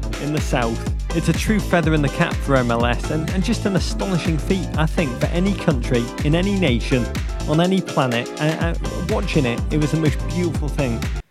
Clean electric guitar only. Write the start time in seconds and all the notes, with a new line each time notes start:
0.13 F4 G#4 D5 E5
1.10 G4 B4 C5 D5
1.47 G4 B4 C5 D5
1.71 G4 B4 C5 D5
2.06 G4 B4 C5 D5
3.04 F4 G4 A4 E5
3.41 F4 G4 A4 C5
3.65 F4 G4 A4 E5
4.00 F4 G#4 D5 E5
4.97 G4 B4 C5 D5
5.35 G4 B4 C5 D5
5.59 G4 B4 C5 D5
5.94 G4 B4 C5 D5
6.91 F4 G4 A4 E5
7.28 F4 G4 A4 E5
7.53 F4 G4 A4 E5
7.88 F4 G#4 D5 E5
8.84 G4 B4 C5 D5
9.22 G4 B4 C5 D5
9.46 G4 B4 C5 D5
9.81 G4 B4 C5 D5
10.78 F4 G4 A4 E5
11.15 F4 G4 A4 F5